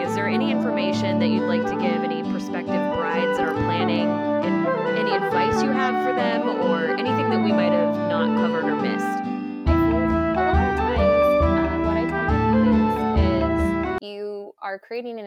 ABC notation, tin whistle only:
X:1
M:2/4
L:1/16
Q:"Swing" 1/4=137
K:G
V:1 name="Tin whistle"
z8 | z8 | z8 | d2 b a b2 g g |
a2 f2 d4 | e2 c' a b2 g g | a3 g f4 | d2 b a b2 g g |
a2 f2 d4 | d2 b a b2 g a | g4 z4 | e2 e2 e2 f2 |
g2 a b d'4 | e2 e4 g2 | a2 c' b a2 f2 | e2 e4 f2 |]